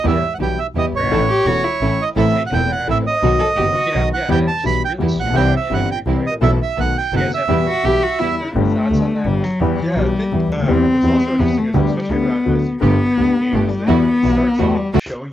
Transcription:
0.04 double bass E2, grand piano E2 E3 G3 B3 G4, string section B3 E4 G4
0.08 bandoneon E5
0.34 bandoneon F#5
0.39 double bass B1, grand piano B1 B2 E3 G3 B3 G4, string section B3 E4 G4, bandoneon G5
0.59 bandoneon E5
0.75 double bass E2, grand piano E2 E3 G3 B3 G4, string section B3 E4 G4, bandoneon D#5
0.93 double bass G1, bandoneon C#5
0.99 grand piano F#1
1.03 grand piano G1
1.07 grand piano G#1 A2, double bass A1, string section C#4
1.11 grand piano A1 E3 A3 C#4 A4, string section E4 A4
1.29 cello G4
1.46 double bass E1, grand piano E1 E2 E3 A3 C#4 A4, string section C#4 E4 A4, cello F#4
1.64 cello E4
1.81 double bass A1, grand piano A1 A2 E3 A3 C#4 A4, string section C#4 E4 A4
2.02 bandoneon D#5
2.16 grand piano A1 A2 E3 A3 C4 A4, double bass A1, string section C4 E4 A4, bandoneon E5
2.46 bandoneon F#5
2.52 double bass E1, grand piano E1 E2 E3 A3 C4 A4, string section C4 E4 A4, bandoneon G5
2.72 bandoneon F#5
2.87 grand piano A1 A2 E3 A3 C4 A4, double bass A1, string section C4 E4 A4, bandoneon E5
3.07 bandoneon D#5
3.23 grand piano B1 B2 D#3 F#3 B3 F#4, double bass B1, string section B3 D#4 F#4
3.39 cello A4
3.56 double bass F#1, grand piano F#1 F#2 D#3 F#3 B3 F#4, string section B3 D#4 F#4, cello G4
3.74 cello F#4
3.94 grand piano B1 B2 D#3 F#3 B3 F#4, double bass B1, string section B3 D#4 F#4
4.14 bandoneon F#5
4.28 grand piano E2 E3 G3 B3 G4, double bass E2, string section B3 E4 G4, bandoneon G5
4.48 bandoneon A5
4.63 grand piano B1 B2 E3 G3 B3 G4, double bass B1, string section B3 E4 G4, bandoneon B5
4.85 bandoneon G5
4.98 grand piano E2 E3 G3 B3 G4, double bass E2, string section B3 E4 G4
5.17 grand piano A1, double bass A#1, bandoneon F#5
5.25 grand piano A#1
5.30 grand piano B1 C2 G3
5.34 double bass C2, grand piano C3 E3 C4 G4, string section C4 E4 G4, bandoneon G5
5.56 bandoneon E5
5.70 grand piano G1 G2 E3 G3 C4 G4, double bass G1, string section C4 E4 G4, bandoneon F#5
5.91 bandoneon G5
6.06 grand piano C2 C3 E3 G3 C4 G4, double bass C2, string section C4 E4 G4
6.27 bandoneon D#5
6.41 grand piano B1 B2 E3 A3 B3 F#4, double bass B1, string section B3 E4 A4, bandoneon E5
6.62 bandoneon E5
6.77 grand piano B1 B2 D#3 A3 B3 F#4, double bass B1, string section B3 D#4 A4, bandoneon F#5
6.98 bandoneon G5
7.13 double bass F#1, grand piano F#1 F#2 D#3 A3 B3 F#4, string section B3 D#4 A4, bandoneon F#5
7.34 bandoneon E5
7.48 double bass E2, grand piano E2 E3 G3 B3 G4, string section B3 E4 G4
7.67 cello F#4
7.84 grand piano B1 B2 E3 G3 B3 G4, double bass B1, string section B3 E4 G4, cello G4
8.03 cello F#4
8.19 grand piano E2 E3 G3 B3 G4, string section B3 E4 G4, cello E4
8.55 double bass G1, grand piano G1 G2 D3 G3 B3 G4, cello A3
8.90 double bass D2, grand piano D2 D3 G3 B3 G4
9.25 double bass G1, grand piano G1 G2 D3 G3 B3 G4, cello G3
9.44 cello F#3
9.60 double bass E2, grand piano E2 E3 G3 B3 G4, cello E3
9.96 double bass B1, grand piano B1 B2 E3 G3 B3 G4, cello G3
10.32 double bass E2, grand piano E2 E3 G3 B3 G4
10.49 double bass D2
10.55 grand piano C#2
10.59 grand piano D2 D#2
10.68 double bass E2, grand piano E2 E3 G3 C4 G4, cello C4
11.03 double bass E2, grand piano E2 E3 G3 C4 G4
11.39 grand piano E2 E3 G3 C4 G4, double bass E2, cello B3
11.58 cello A3
11.74 grand piano D2 D3 G3 B3 G4, double bass D2, cello G3
12.10 double bass D2, grand piano D2 D3 G3 B3 G4, cello B3
12.45 grand piano D2 D3 F#3 A3 F#4, double bass D2
12.80 grand piano G1 G2 D3 A3 B3 G4, double bass G1, string section A3 B3 G4, cello B3
13.17 grand piano D2 D3 A3 B3 G4, double bass D2, string section A3 B3 G4
13.52 grand piano G1 G2 D3 A3 B3 G4, double bass G1, string section A3 B3 G4, cello A3
13.70 cello G3
13.88 grand piano E2 E3 G3 B3 F#4, double bass E2, string section G3 E4 F#4, cello B3
14.22 grand piano B1 B2 E3 G3 B3 F#4, double bass B1, string section G3 E4 F#4
14.58 grand piano E2 E3 G3 B3 F#4, double bass E2, string section G3 E4 F#4, cello A3
14.77 cello G3
14.93 grand piano D2 D3 F#3 A3 F#4, double bass D2, string section A3 D4 F#4, cello A3

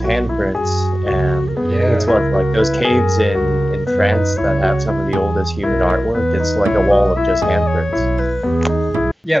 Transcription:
Already playing: double bass B1, clarinet E4
0.04 grand piano F#4
0.29 grand piano E4
0.55 double bass F#2, clarinet F#4, grand piano G#4
1.06 double bass C#2, grand piano F#4
1.48 clarinet A#4
1.56 double bass F#2, grand piano B3, clarinet G#4
1.83 grand piano D#4
2.08 double bass C#2, grand piano E4, clarinet A#4
2.34 grand piano F#4
2.59 grand piano E4, clarinet B4
2.84 double bass F#2, grand piano G#4, clarinet A#4
3.35 double bass C#2, grand piano F#4
3.86 double bass F#2, grand piano B3, clarinet B4
4.12 grand piano D#4
4.37 double bass C#2, grand piano E4, clarinet C#5
4.62 grand piano F#4
4.88 grand piano E4
5.13 double bass E2, grand piano G#4, frame drum
5.63 double bass B1, grand piano E4, clarinet A#4
5.90 frame drum
6.14 double bass E2, grand piano B3, clarinet B4
6.40 grand piano D#4
6.65 double bass B1, grand piano E4, clarinet C#5, frame drum
6.91 grand piano F#4, clarinet D#5, frame drum
7.16 grand piano E4, clarinet E5
7.42 double bass E2, grand piano G#4, clarinet D#5, frame drum
7.67 clarinet C#5
7.93 double bass B1, grand piano E4
8.18 clarinet B4, frame drum
8.43 double bass E2, grand piano B3, clarinet G#4
8.69 grand piano D#4, frame drum
8.94 double bass B1, grand piano E4, frame drum

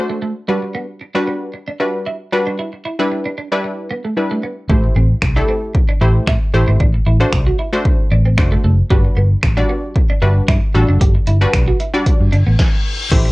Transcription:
Already playing: synth pluck A3 D4 F#4 C5
0.10 clean electric guitar A3
0.22 clean electric guitar A3
0.48 synth pluck G3 D4 F#4 B4, clean electric guitar G3
0.62 muted clean electric guitar stroke
0.75 clean electric guitar B3
1.01 muted clean electric guitar stroke
1.15 synth pluck G3 D4 F#4 B4, clean electric guitar D4
1.27 clean electric guitar B3
1.54 muted clean electric guitar stroke
1.68 clean electric guitar D4
1.80 synth pluck G3 D4 F#4 B4, clean electric guitar E4
2.06 clean electric guitar E4
2.32 synth pluck G3 D4 F#4 B4, muted clean electric guitar stroke
2.47 clean electric guitar D4
2.59 clean electric guitar E4
2.73 muted clean electric guitar stroke
2.85 clean electric guitar E4
2.99 synth pluck G3 D4 E4 B4
3.12 muted clean electric guitar stroke
3.26 clean electric guitar D4
3.38 clean electric guitar D4
3.52 synth pluck G3 D4 E4 B4
3.64 muted clean electric guitar stroke
3.91 clean electric guitar B3
4.05 clean electric guitar A3
4.17 synth pluck G3 D4 E4 B4, muted clean electric guitar stroke
4.31 clean electric guitar A3
4.43 clean electric guitar B3
4.69 fingered electric bass A1, synth pluck A3 E4 G4 C5, clean electric guitar A3, kick
4.84 muted clean electric guitar stroke
4.96 fingered electric bass A1, clean electric guitar C4
5.22 fingered electric bass C2, finger snap, muted clean electric guitar stroke, kick
5.36 synth pluck A3 E4 G4 A4, clean electric guitar D4
5.48 clean electric guitar C4
5.75 muted clean electric guitar stroke, kick
5.89 clean electric guitar D4
6.01 fingered electric bass A1, synth pluck A3 E4 G4 C5, clean electric guitar E4
6.27 fingered electric bass A2, clean electric guitar E4, finger snap, kick
6.54 fingered electric bass A1, synth pluck A3 E4 G4 C5, muted clean electric guitar stroke
6.68 fingered electric bass G#1, clean electric guitar C4
6.80 fingered electric bass A1, clean electric guitar D4, kick
6.94 muted clean electric guitar stroke
7.06 fingered electric bass A1, clean electric guitar E4
7.20 synth pluck A3 D4 F#4 C5
7.33 fingered electric bass C2, finger snap, muted clean electric guitar stroke, kick
7.47 clean electric guitar F#4
7.59 clean electric guitar E4
7.73 synth pluck A3 D4 F#4 C5
7.85 muted clean electric guitar stroke, kick
8.12 fingered electric bass A1, clean electric guitar D4
8.26 clean electric guitar C4
8.38 fingered electric bass F#1, synth pluck A3 D4 F#4 C5, finger snap, muted clean electric guitar stroke, kick
8.52 clean electric guitar A3
8.64 fingered electric bass F#1, clean electric guitar A3
8.90 fingered electric bass G1, synth pluck G3 D4 F#4 B4, clean electric guitar G3, kick
9.05 muted clean electric guitar stroke
9.17 fingered electric bass G1, clean electric guitar B3
9.43 fingered electric bass A1, finger snap, muted clean electric guitar stroke, kick
9.57 synth pluck G3 D4 F#4 D5, clean electric guitar D4
9.69 clean electric guitar B3
9.96 muted clean electric guitar stroke, kick
10.10 clean electric guitar D4
10.22 fingered electric bass G1, synth pluck G3 D4 F#4 B4, clean electric guitar E4
10.48 fingered electric bass G2, clean electric guitar E4, finger snap, kick
10.74 fingered electric bass A1, synth pluck G3 D4 F#4 A4, muted clean electric guitar stroke
10.89 fingered electric bass F#1, clean electric guitar D4
11.01 fingered electric bass G1, clean electric guitar G4, kick, closed hi-hat
11.15 muted clean electric guitar stroke
11.27 fingered electric bass G1, clean electric guitar E4, closed hi-hat
11.41 synth pluck G3 D4 F#4 B4
11.53 fingered electric bass B1, finger snap, muted clean electric guitar stroke, kick, closed hi-hat
11.68 clean electric guitar F#4
11.80 clean electric guitar E4, closed hi-hat
11.94 synth pluck G3 D4 F#4 D5
12.06 muted clean electric guitar stroke, kick, closed hi-hat, reverse cymbal
12.20 fingered electric bass G2
12.32 fingered electric bass G1, clean electric guitar D4, closed hi-hat
12.47 fingered electric bass A1, clean electric guitar B3
12.59 kick, snare
13.11 fingered electric bass A1, synth pluck A3 E4 G4 C5, kick, closed hi-hat, crash, impact
13.25 muted clean electric guitar stroke

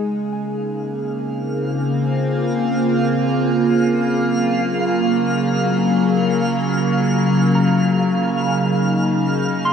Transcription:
Already playing: ambient pad C#3 D#4 G#4, synth texture F5
0.20 ambient pad A#3
0.33 synth bell G#5
0.99 ambient pad C4
1.40 ambient pad F4
3.85 ambient pad F#3
7.55 synth bell A#5
8.21 ambient pad D#4
9.65 synth bell C6

